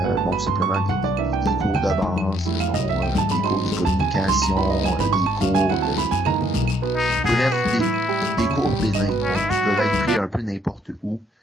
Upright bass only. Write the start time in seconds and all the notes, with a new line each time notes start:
Already playing: G1
0.47 G2
0.89 C2
1.60 E2
2.02 F2
2.74 C2
3.16 G#1
3.86 D#2
4.28 C#2
4.99 G#1
5.41 D2
6.11 F#2
6.54 B1
7.24 B2
7.66 A2
8.37 E2
8.65 A1
8.80 G#1
9.50 G#2
9.92 D2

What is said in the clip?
bon simplement des, des, cours de base, bon des cours de communication, des cours de bref, des, des cours bénins qui peuvent être pris un peu n'importe où